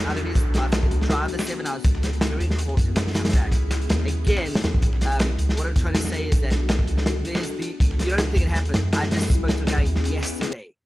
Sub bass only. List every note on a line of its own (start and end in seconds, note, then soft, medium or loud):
0.00 0.34 E2 medium
0.35 0.90 B1 loud
0.91 1.27 C#2 medium
1.85 2.39 C#2 loud
2.40 2.76 D#2 medium
2.77 3.32 F#2 medium
3.33 3.88 C#2 loud
3.90 4.25 D#2 medium
4.64 4.81 E2 medium
4.83 5.37 B1 loud
5.38 5.74 C#2 medium
5.76 6.30 E2 medium
6.32 6.86 B1 loud
6.88 7.24 C#2 medium
7.80 8.35 C#2 loud
8.36 8.72 D#2 medium
8.74 9.29 F#2 loud
9.30 9.84 C#2 loud
9.86 10.22 D#2 medium